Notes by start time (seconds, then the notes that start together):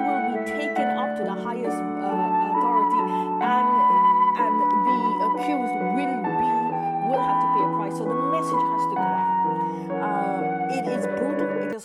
Already playing: C#2 A3 E4 A4 F#5 G5 A5
0.32 A3 A4 E5
0.76 D2 D5 F#5
1.22 F#3 A4
1.64 D4 A4 D5 F#5
2.10 F#3 A4 A5
2.54 D4 A4 B5
2.99 F#3 A4 A5
3.41 D2 F#5 B5
3.90 F#3 B4
4.38 D4 B4 B5
4.87 F#3 B4 B5
5.34 D4 B4 F#5
5.80 F#3 B4
6.24 E2 A5
6.69 E3 B4 G5
7.13 C#4 B4 G5 B5
7.59 E3 B4
8.05 C#4 B4 C#6
8.51 E3 B4 B5
8.96 F#2 F#5 A#5
9.44 E3 A#4
9.90 C#4 A#4 C#5 F#5
10.38 E3 A#4
10.86 G2 B4 D5
10.95 C#5
11.03 B4
11.11 C#5
11.21 B4
11.30 C#5
11.37 D3 B4
11.49 C#5
11.56 B4